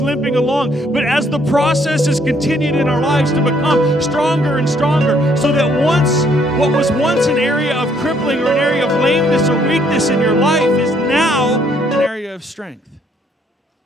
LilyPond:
<<
  \new Staff \with { instrumentName = "Synth pluck" } { \time 4/4 \key d \major \tempo 4 = 139 r8 b'8 r2 r8 cis''8 | r8 b'8 r2. | r8 b'8 r2 r8 cis''8 | r8 d''8 r2 r8 cis''8 |
r8 b'8 r2 r8 cis''8 | r8 b'8 r2. | r8 b'8 r2 r8 cis''8 | }
  \new Staff \with { instrumentName = "Ambient pad" } { \time 4/4 \key d \major << { b'1~ | b'1 | b'1~ | b'1~ |
b'1~ | b'1~ | b'1 | } \\ { <d g e'>1~ | <d g e'>1 | <d a fis'>1~ | <d a fis'>1 |
<d g e'>1~ | <d g e'>1 | <d a fis'>1 | } >> }
>>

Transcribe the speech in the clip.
limping along, but as the process is continued in our lives to become stronger and stronger, so that once what was once an area of crippling or an area of lameness or weakness in your life is now an area of strength.